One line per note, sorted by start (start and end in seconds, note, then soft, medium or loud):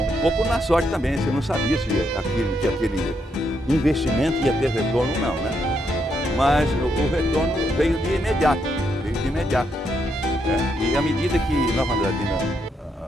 0.08 0.94 E2 medium
0.08 0.29 E3 medium
0.08 0.29 B3 medium
0.08 0.29 D4 medium
0.08 0.29 G#4 medium
0.13 0.79 E5 loud
0.45 0.55 E3 medium
0.45 0.55 B3 medium
0.45 0.55 D4 medium
0.45 0.56 G#4 medium
0.80 0.91 E3 medium
0.80 0.91 B3 medium
0.80 0.91 D4 medium
0.80 0.92 G#4 medium
1.16 2.03 A1 medium
1.16 1.37 E3 medium
1.16 1.37 G3 medium
1.16 1.37 C4 medium
1.16 1.37 E4 medium
1.16 1.37 A4 medium
1.52 1.63 E3 medium
1.52 1.64 G3 medium
1.52 1.64 C4 medium
1.52 1.64 E4 medium
1.52 1.64 A4 medium
1.52 1.77 D5 medium
1.76 1.89 C5 medium
1.89 2.00 E3 medium
1.89 2.00 G3 medium
1.89 2.00 C4 medium
1.89 2.00 E4 medium
1.89 2.00 A4 medium
1.89 2.26 C5 medium
2.24 3.12 G1 medium
2.24 2.45 D3 medium
2.24 2.45 F3 medium
2.24 2.46 B3 medium
2.24 2.46 D4 medium
2.24 2.46 G4 medium
2.24 3.19 B4 medium
2.62 2.72 D3 medium
2.62 2.73 F3 medium
2.62 2.73 B3 medium
2.62 2.73 D4 medium
2.62 2.73 G4 medium
2.97 3.08 D3 medium
2.97 3.08 F3 medium
2.97 3.08 B3 medium
2.97 3.09 D4 loud
2.97 3.08 G4 medium
3.34 4.20 C2 medium
3.34 3.54 C3 medium
3.34 3.54 G3 medium
3.34 3.54 B3 medium
3.34 3.55 E4 medium
3.34 3.55 G4 medium
3.70 3.80 C3 medium
3.70 3.81 G3 medium
3.70 3.81 B3 medium
3.70 3.81 E4 medium
3.70 3.81 G4 medium
3.92 4.06 B3 soft
3.92 4.06 E4 soft
3.92 4.05 G4 soft
4.06 4.17 C3 medium
4.06 4.17 G3 medium
4.06 4.17 B3 medium
4.06 4.17 E4 medium
4.06 4.17 G4 loud
4.06 4.26 E5 medium
4.28 4.42 B3 soft
4.28 4.42 E4 soft
4.28 4.41 G4 soft
4.28 4.44 F5 medium
4.42 4.71 A1 medium
4.42 4.62 C#3 medium
4.42 4.62 E3 medium
4.42 4.63 A3 medium
4.42 4.63 C#4 medium
4.42 4.63 G4 medium
4.42 4.64 G5 medium
4.65 4.81 F5 medium
4.77 5.09 B1 medium
4.77 4.89 C#3 medium
4.77 4.89 E3 medium
4.77 4.89 A3 medium
4.77 4.89 C#4 medium
4.77 4.89 G4 medium
4.77 5.01 E5 medium
5.00 5.14 A3 soft
5.00 5.14 C#4 soft
5.00 5.14 G4 medium
5.00 5.17 D5 medium
5.14 5.46 C#2 medium
5.14 5.25 C#3 medium
5.14 5.26 E3 medium
5.14 5.26 A3 medium
5.14 5.26 C#4 medium
5.14 5.26 G4 medium
5.14 5.39 C#5 medium
5.37 5.51 A3 soft
5.37 5.51 C#4 soft
5.37 5.50 G4 medium
5.37 5.53 E5 medium
5.51 5.80 D2 medium
5.51 5.72 D3 medium
5.51 5.72 F3 medium
5.51 5.72 C4 medium
5.51 5.72 D4 medium
5.51 5.72 A4 medium
5.51 5.65 F5 medium
5.63 5.78 G5 medium
5.76 5.92 F5 medium
5.87 6.18 E2 medium
5.87 5.98 D3 medium
5.87 5.98 F3 medium
5.87 5.99 C4 medium
5.87 5.99 D4 medium
5.87 5.99 A4 medium
5.87 6.11 E5 medium
6.10 6.24 C4 soft
6.10 6.24 D4 soft
6.10 6.24 A4 soft
6.10 6.27 D5 medium
6.23 6.54 D2 medium
6.23 6.35 D3 medium
6.23 6.35 F3 medium
6.23 6.35 C4 medium
6.23 6.35 D4 medium
6.23 6.36 A4 medium
6.23 6.47 C5 medium
6.46 6.60 C4 soft
6.46 6.60 D4 medium
6.46 6.59 A4 medium
6.46 6.62 B4 medium
6.59 7.47 C2 medium
6.59 6.81 C3 medium
6.59 6.81 G3 medium
6.59 6.81 A#3 medium
6.59 6.81 E4 medium
6.59 6.81 G4 medium
6.59 6.82 A#4 medium
6.83 7.00 A4 medium
6.96 7.07 C3 medium
6.96 7.07 G3 medium
6.96 7.07 A#3 medium
6.96 7.08 E4 medium
6.96 7.08 G4 medium
6.96 7.20 C5 medium
7.18 7.33 A#3 soft
7.18 7.32 E4 soft
7.18 7.32 G4 soft
7.18 7.36 D5 medium
7.33 7.44 C3 medium
7.33 7.44 G3 medium
7.33 7.44 A#3 medium
7.33 7.44 E4 medium
7.33 7.44 G4 medium
7.33 7.55 E5 medium
7.54 7.69 A#3 soft
7.54 7.68 E4 soft
7.54 7.68 G4 medium
7.54 7.71 D5 medium
7.69 8.56 F2 medium
7.69 7.89 F3 medium
7.69 7.89 C4 medium
7.69 7.90 D4 medium
7.69 7.90 A4 medium
7.69 7.91 C5 medium
7.92 8.07 A4 medium
8.04 8.16 F3 medium
8.04 8.16 C4 medium
8.04 8.16 D4 medium
8.04 8.27 F4 medium
8.04 8.16 A4 medium
8.27 8.40 C4 soft
8.27 8.41 D4 soft
8.27 8.44 G4 medium
8.27 8.41 A4 soft
8.41 8.52 F3 medium
8.41 8.52 C4 medium
8.41 8.52 D4 medium
8.41 8.52 A4 medium
8.41 8.64 A4 medium
8.63 8.78 C4 soft
8.63 8.77 D4 soft
8.63 8.73 D4 medium
8.63 8.77 A4 medium
8.77 9.64 G2 medium
8.77 8.98 D3 medium
8.77 8.98 F3 medium
8.77 8.99 B3 medium
8.77 8.99 D4 medium
8.77 8.99 G4 medium
9.14 9.25 D3 medium
9.14 9.25 F3 medium
9.14 9.25 B3 medium
9.14 9.25 D4 medium
9.14 9.25 G4 medium
9.36 9.49 B3 soft
9.36 9.50 D4 soft
9.36 9.50 G4 soft
9.50 9.61 D3 medium
9.50 9.61 F3 medium
9.50 9.61 B3 loud
9.50 9.61 D4 medium
9.50 9.61 G4 medium
9.72 9.85 B3 medium
9.72 9.86 D4 soft
9.72 9.86 G4 medium
9.85 10.73 C2 loud
9.85 10.06 C3 medium
9.85 10.07 G3 medium
9.85 10.07 B3 medium
9.85 10.07 E4 medium
9.85 10.07 G4 medium
9.85 10.07 E5 medium
10.09 10.24 F5 medium
10.22 10.33 C3 medium
10.22 10.34 G3 medium
10.22 10.34 B3 medium
10.22 10.34 E4 medium
10.22 10.34 G4 medium
10.22 10.42 G5 medium
10.42 10.57 B3 soft
10.42 10.58 E4 soft
10.42 10.58 G4 soft
10.42 10.60 G#5 medium
10.57 10.69 C3 medium
10.57 10.69 G3 medium
10.57 10.70 B3 medium
10.57 10.70 E4 loud
10.57 10.70 G4 loud
10.57 10.78 A5 medium
10.79 10.93 B3 medium
10.79 10.94 E4 medium
10.79 10.93 G4 medium
10.79 10.96 C6 loud
10.94 11.24 G2 medium
10.94 11.15 C3 medium
10.94 11.15 G3 medium
10.94 11.15 B3 medium
10.94 11.16 E4 medium
10.94 11.15 G4 medium
10.94 11.16 B5 medium
11.17 11.33 D5 medium
11.30 11.61 C2 medium
11.30 11.41 C3 medium
11.30 11.41 G3 medium
11.30 11.42 B3 medium
11.30 11.42 E4 medium
11.30 11.42 G4 medium
11.30 11.52 G5 medium
11.53 11.67 B3 soft
11.53 11.67 E4 soft
11.53 11.67 G4 medium
11.53 11.69 B5 loud
11.66 11.98 B1 medium
11.66 11.78 C3 medium
11.66 11.79 G3 medium
11.66 11.79 B3 medium
11.66 11.79 E4 loud
11.66 11.79 G4 loud
11.66 11.91 C6 loud
11.89 12.04 B3 soft
11.89 12.03 E4 soft
11.89 12.03 G4 medium
11.89 12.05 B5 medium
12.03 12.32 A1 medium
12.03 12.24 E3 medium
12.03 12.24 G3 medium
12.03 12.24 C4 medium
12.03 12.24 E4 medium
12.03 12.24 A4 medium
12.03 12.27 A5 medium
12.26 12.43 E5 medium
12.39 12.69 A1 medium
12.39 12.50 E3 medium
12.39 12.50 G3 medium
12.39 12.51 C4 medium
12.39 12.51 E4 medium
12.39 12.51 A4 medium
12.39 12.61 C5 medium
12.62 12.69 A4 medium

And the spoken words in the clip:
um pouco na sorte também, eu não sabia se aquele, que aquele investimento ia ter retorno ou não, né? Mas o, retorno veio de imediato, veio de imediato. É? E à medida que Nova Andradina